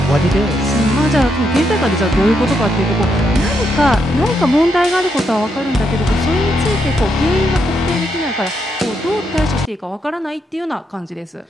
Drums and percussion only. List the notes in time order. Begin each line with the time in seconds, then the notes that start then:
0.31 kick
0.50 snare
0.64 open hi-hat
1.22 kick
1.54 snare, open hi-hat
2.13 kick
2.47 snare
3.03 mid tom
3.19 floor tom
3.35 kick, crash
3.94 kick, ride
4.26 ride
4.84 ride
5.17 snare, ride
5.75 kick, ride
6.07 kick, ride
6.65 ride
6.98 kick, ride
7.56 kick, ride
7.88 ride
8.46 ride
8.80 snare, ride
9.38 kick, ride
9.56 snare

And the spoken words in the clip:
what it is. うん、まあじゃあその倦怠感でじゃあどういうことかっていうとこう何か何か問題があることは分かるんだけどこうそれについてこう原因が特定できないからこうどう対処していいか分からないっていうような感じです。